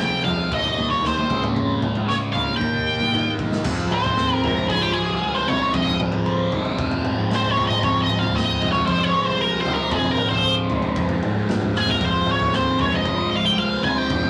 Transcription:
Already playing: F2 G#3 C4 F4 G#4
0.00 C3 F3 G5
0.25 F2 C3 F3 F5, floor tom, low conga
0.50 D#2 D#3 G3 A#3 D#4 G4 D#5, kick, floor tom
0.65 floor tom
0.78 floor tom, high conga
0.90 D#2 C#5
1.02 D#3 A#3 D#4, snare
1.06 C5
1.17 floor tom, high conga
1.29 C#2 C#3 G#3 C#4 F4 G#4, kick, floor tom, low conga
1.43 mid tom, high conga
1.55 F2 C#3 G#3 C#4, floor tom
1.70 high conga
1.82 G#3 C#4, floor tom, mid tom
1.95 C#3, floor tom
2.06 C#3 G#3 C#4 C#5, snare
2.31 G#3 C#4 F5, low conga
2.35 C#2, floor tom
2.48 high conga
2.56 D#3 G5
2.60 D#2 A#3 D#4 G4, kick
2.64 A#4
2.74 high tom
2.87 high conga
3.00 D#3, mid tom, high conga
3.12 D#3 A#3 D#4, mid tom, high conga
3.26 high conga
3.39 C2 A#3 D#4, kick, low conga
3.51 snare, low conga
3.64 F2 F4 C5, kick, floor tom, crash
3.68 C4 G#4
3.91 C5, mid tom
4.04 D#2, floor tom
4.17 C4, snare
4.35 A#4
4.44 F2 G#3 A#4, floor tom
4.56 floor tom
4.68 F2 F3 G#4, kick, floor tom
4.82 G4
4.93 G#3 G#4
5.10 C2
5.22 F3
5.34 C5
5.46 C2 C4 C#5, floor tom
5.74 F2 D#5, kick, floor tom
5.87 floor tom
6.00 mid tom
6.12 F3, floor tom
6.26 C4, kick
6.51 D#2 G#3, floor tom
6.65 floor tom
6.78 F2 F3, kick, floor tom
6.91 floor tom
7.04 G#3, mid tom
7.18 G#2
7.31 F3, snare, mid tom
7.35 C5
7.44 floor tom
7.51 C#5
7.56 F2 C4, floor tom
7.67 D#5, mid tom
7.83 F2 C#5, kick, floor tom
8.02 D#5
8.09 mid tom
8.19 D#2 F5
8.23 floor tom
8.35 C4 D#5, snare
8.61 F2 G#3, floor tom
8.72 C#5, floor tom
8.86 F2 F3 C5, kick, floor tom
9.03 C#5
9.14 G#3
9.25 C2 C5
9.40 F3 A#4
9.60 C5
9.66 C2 C4, floor tom
9.74 A#4
9.91 F2 G#4, kick, floor tom
10.04 floor tom
10.11 A#4
10.17 mid tom
10.29 F3 C5, floor tom
10.44 C4, kick
10.70 D#2 G#3, floor tom
10.82 floor tom
10.96 F2 F3, kick, floor tom
11.09 floor tom
11.23 G#2 G#3, mid tom
11.48 G2 F3, snare, mid tom
11.61 floor tom
11.74 F2 C4 G#4, snare
11.88 A#4, floor tom
12.01 F2, kick, floor tom
12.05 C5
12.26 mid tom
12.31 C#5
12.40 D#2, floor tom
12.52 C4 C5, snare
12.79 F2 G#3 C#5, floor tom
12.93 D#5, floor tom
13.05 F2 F3, kick, floor tom
13.32 G#3 F5
13.44 C2 G5
13.58 F3 F5
13.83 C2 C4 G#5, floor tom
13.98 G5
14.10 F2, kick, floor tom
14.23 floor tom

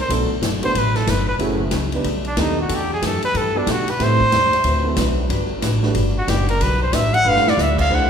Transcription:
0.00 C5
0.08 B1 B2 F#3 A3 B3 D4 F#4 A4, kick, ride
0.29 muted upright bass stroke
0.42 G1 B2 F#3 A3 D4, kick, snare, hi-hat pedal, ride
0.62 A3 B3 D4 F#4 B4 C5, ride
0.74 A1 B2 F#3 A3 D4, kick, ride
0.78 B4
0.95 A4, snare, ride
1.07 G1 B2 F#3 A3 D4 B4, kick, snare, hi-hat pedal, ride
1.29 B4
1.39 F#1 F#3 A3 C#4 E4 F#4 G#4, kick, ride
1.71 C#2 F#3 A3 E4 G#4, kick, snare, hi-hat pedal, ride
1.92 B3 D4 D#4 G4 B4, ride
2.04 B1 B2 G3 A3 D#4, kick, ride
2.25 D4, ride
2.36 D#2 B2 G3 A3 B3 D4 D#4 G4 A4, kick, snare, hi-hat pedal, ride
2.41 D#4
2.61 F#4
2.68 E2 E3 G3 A3 D4 F#4 G4 A4, kick, ride
2.75 G4
2.94 G#4
3.02 F#2 E3 A3 D4 G4, kick, snare, hi-hat pedal, ride
3.06 A4
3.22 B4, muted upright bass stroke, ride
3.34 G2 E3 A3 D4 G4 A4, kick, ride
3.55 B3 D4 F#4 G4 A4
3.66 B2 E3 A3 D4 G4, kick, snare, hi-hat pedal, ride
3.71 F#4
3.88 B4, ride
3.99 A2 G3 A3 C4 E4 G4 B4, kick, snare, ride
4.03 C5
4.20 kick
4.32 E2 A2 G3 C4 E4, kick, snare, hi-hat pedal, ride
4.52 F#3 C4 E4 C5, muted upright bass stroke, ride
4.64 D2 D3 C4 F#4 B4, kick, ride
4.83 A3 C4 E4 F#4 B4
4.96 B1 D3 F#3 C4 E4 F#4 B4, kick, snare, hi-hat pedal, ride
5.28 G1 G3 D4 F#4 B4, kick, ride
5.62 A1 G3 D4 F#4 B4, kick, snare, hi-hat pedal, ride
5.83 A3 D4 F#4 G4 B4, snare
5.94 G1 G3 D4 F#4 B4, kick, ride
6.18 F#4
6.28 F#1 G3 D4 F#4 G4 B4, kick, snare, hi-hat pedal, ride
6.49 A#4, ride
6.60 B1 G3 D4 F#4 B4, kick, ride
6.83 C5
6.93 A1 G3 D4 F#4 B4 E5, kick, snare, hi-hat pedal, ride
7.14 F#5, ride
7.24 G1 G3 A3 D4 F4 G4 B4
7.29 F5
7.36 snare
7.45 muted upright bass stroke, snare
7.49 D5
7.57 D2 G3 D4 F4 B4, snare, hi-hat pedal
7.62 E5
7.78 F5, kick, crash
7.90 C2 A3 D4 E4 G4 C5, kick
7.94 F#5

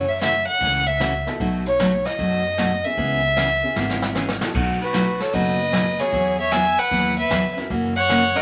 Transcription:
Already playing: F#2 C#5
0.09 E5
0.21 C#3 E3 A3 C#4 F#4 E5, snare, hi-hat pedal
0.47 F#5
0.60 C#2 C#3 E3 A3 C#4 F#4, brush sweep, kick
0.87 E5
1.00 C#3 E3 A3 C#4 F#4, snare, hi-hat pedal
1.26 B3 D#4 F#4 A4, snare
1.40 B1 B2 F#3 A3 D#4 F#4, brush sweep, kick
1.66 C#5
1.80 B2 F#3 A3 D#4 F#4, snare, hi-hat pedal
2.05 D#5, snare
2.18 F#2 B2 F#3 A3 D#4 F#4, brush sweep, kick
2.58 B2 F#3 A3 D#4 F#4, snare, hi-hat pedal
2.84 B3 C#4 E4 G#4 E5
2.97 C#2 C#3 E3 B3 C#4 G#4, brush sweep, kick
3.36 C#3 E3 B3 C#4 G#4, snare, hi-hat pedal
3.63 B3 C#4 E4 G#4
3.75 G#1 C#3 E3 B3 C#4 G#4, snare
3.89 snare
4.02 snare
4.15 C#3 E3 B3 C#4 G#4, snare, hi-hat pedal
4.28 snare
4.41 B3 D#4 F#4 A4, snare
4.54 B1 B2 F#3 A3 D#4 F#4, brush sweep, kick, crash
4.81 F#4 B4
4.93 B2 F#3 A3 D#4 F#4, snare, hi-hat pedal
5.20 A4 C#5, snare
5.33 F#1 B2 F#3 A3 B3 D#4 F#4 A4 B4 D#5, brush sweep, kick
5.72 B2 F#3 A3 D#4 F#4, snare, hi-hat pedal
5.99 B3 E4 F#4 G#4 C#5, snare
6.12 E2 E3 F#3 B3 E4 G#4, brush sweep, kick
6.39 C#5 E5
6.52 E3 F#3 B3 E4 G#4 E5 G#5, snare, hi-hat pedal
6.78 B4 F#5
6.91 D#2 E3 F#3 B3 E4 G#4, brush sweep, kick
7.18 B4 E5
7.30 E2 E3 F#3 B3 E4 G#4, snare, hi-hat pedal
7.56 C#4 E4 F#4 A#4, snare
7.70 F#2 C#3 E3 A#3 C#4 F#4, brush sweep, kick
7.96 C#5 F#5
8.09 C#3 E3 A#3 C#4 F#4, snare, hi-hat pedal
8.35 C#4 E4 F#4 A#4 D#5, snare

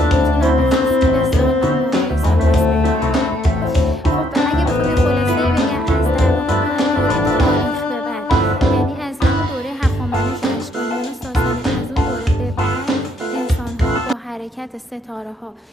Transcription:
Already playing: F3 A3 B3 D4 E4
0.11 D2 D3 F#3 C4 E4, kick, closed hi-hat
0.28 muted clean electric guitar stroke
0.41 F#3 C4 E4, muted clean electric guitar stroke, closed hi-hat
0.58 C2 F#3 C4 E4
0.71 D3 F#3 C4 E4, snare, clap, closed hi-hat
0.89 E4, muted fingered electric bass stroke
1.01 A1 F#3 C4 E4, muted clean electric guitar stroke, kick, closed hi-hat
1.19 F#3 C4 E4
1.32 D2 D3 F#3 C4 E4, kick, closed hi-hat
1.50 muted clean electric guitar stroke
1.62 D3 F#3 C4 E4, closed hi-hat
1.79 C4 E4, muted clean electric guitar stroke
1.92 F#3, muted clean electric guitar stroke, snare, clap, closed hi-hat
2.09 D2 F#3 C4 E4, muted clean electric guitar stroke
2.23 E2 D3 F#3 A3 C4 E4, closed hi-hat
2.39 D#2 F#3 C4 E4, closed hi-hat
2.53 D2 D3 F#3 C4 E4, kick, closed hi-hat
2.71 muted clean electric guitar stroke
2.84 F#3 C4 E4, muted clean electric guitar stroke, closed hi-hat
3.01 C2 F#3 C4 E4, closed hi-hat
3.14 D3 F#3 C4 E4, snare, clap, closed hi-hat
3.32 muted fingered electric bass stroke
3.44 A1 F#3 C4 E4, muted clean electric guitar stroke, kick, closed hi-hat
3.62 F#3 C4 E4
3.75 D2 D3 F#3 C4 E4, kick, closed hi-hat
3.92 muted clean electric guitar stroke
4.04 D3 F#3 C4 E4, kick, closed hi-hat
4.22 C4 E4, muted clean electric guitar stroke
4.35 D4, snare, clap, closed hi-hat
4.52 D2 F#3 C4 E4, muted clean electric guitar stroke
4.65 A1 D3 F#3 B3 C4 E4, closed hi-hat
4.83 G#1 F#3 C4 E4, muted clean electric guitar stroke, closed hi-hat
4.97 G1 G2 D3 F3 B3 E4, kick, closed hi-hat
5.14 muted clean electric guitar stroke
5.27 F3 A3 B3 E4, muted clean electric guitar stroke, closed hi-hat
5.44 F1 F3 B3 E4
5.56 G2 D3 F3 A3 B3 E4, snare, clap, closed hi-hat
5.75 E4, muted fingered electric bass stroke
5.87 D2 F3 A3 B3 E4, muted clean electric guitar stroke, kick, closed hi-hat
6.05 F3 B3 D4 E4
6.18 F2 G2 D3 F3 B3 E4, kick, closed hi-hat
6.36 muted clean electric guitar stroke
6.48 G2 F3 A3 B3 E4, closed hi-hat
6.66 B3 E4, muted clean electric guitar stroke
6.78 muted clean electric guitar stroke, snare, clap, closed hi-hat
6.95 G1 F3 A3 B3 E4, muted clean electric guitar stroke
7.09 A1 G2 D3 F3 B3 E4, closed hi-hat
7.25 G#1 F3 A3 B3 E4, closed hi-hat
7.39 G1 G2 D3 F3 B3 E4, kick, snare, crash
8.30 G1 F3 A3 B3 E4, kick, snare
8.60 G1 G2 D3 F3 B3 E4, kick, snare
9.20 G1 F3 B3 E4, kick, snare, crash
9.83 G1 G2 D3, kick, closed hi-hat
10.12 G1 A3 B3 F4 A4, open hi-hat
10.31 B3 F4
10.43 G2 D3, muted clean electric guitar stroke, snare, clap, closed hi-hat
10.60 muted clean electric guitar stroke, closed hi-hat
10.73 A3 B3 F4, open hi-hat
10.91 B3 F4 A4
11.04 muted clean electric guitar stroke, closed hi-hat
11.21 muted clean electric guitar stroke, muted fingered electric bass stroke, closed hi-hat
11.35 B1 A3 B3 F4 A4, kick, open hi-hat
11.52 muted clean electric guitar stroke
11.65 A1 G2 D3, muted clean electric guitar stroke, snare, clap, closed hi-hat
11.96 G#1 A3 B3 F4 A4, kick, open hi-hat
12.13 B3 F4, muted clean electric guitar stroke
12.27 G1 G2 D3, kick, closed hi-hat
12.58 G1 A3 B3 F4 A4, open hi-hat
12.76 B3 F4
12.87 G2 D3, muted clean electric guitar stroke, snare, clap, closed hi-hat
13.05 muted clean electric guitar stroke, closed hi-hat
13.18 A3 B3 F4, open hi-hat
13.35 B3 F4 A4
13.49 muted clean electric guitar stroke, kick, closed hi-hat
13.65 muted clean electric guitar stroke, muted fingered electric bass stroke, closed hi-hat
13.79 A1 A3 B3 F4, kick, open hi-hat
13.96 B3 F4 A4
14.09 B3, closed hi-hat

